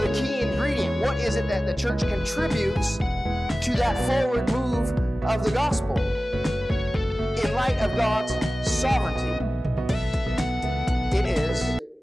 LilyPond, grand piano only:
\new Staff \with { instrumentName = "Grand piano" } { \time 4/4 \key b \mixolydian \tempo 4 = 122 << { cis4. r2 r8 | e4. r2 r8 | b,4. r2 r8 | r1 |
b,4. b''8 gis''8 fis''8 e''8 dis''8 | b,4. r2 r8 | } \\ { <gis e' cis''>8. <gis e' cis''>8. <gis e' cis''>4 <gis e' cis''>4 r16 <gis e' dis''>16 | <gis e' b'>8. <gis e' b'>8. <gis e' b'>4 <gis e' b'>4 r16 <gis e' b'>16 | <b fis' d''>8. <b fis' e''>8. <b fis' d''>4 <b fis' e''>4 <a fis' cis''>8~ | <a fis' cis''>8 r16 <a fis' cis''>8. <a fis' b'>4 <a fis' e''>4 r16 <a fis' cis''>16 |
<b fis' dis''>8. <b fis' dis''>8. <b fis' a'>4 <b fis' dis''>4 r16 <b fis' dis''>16 | <b a' e''>8. <b a' e''>8. <b a' e''>4. r16 <b a' b'>16 <b a' fis''>8 | } >> }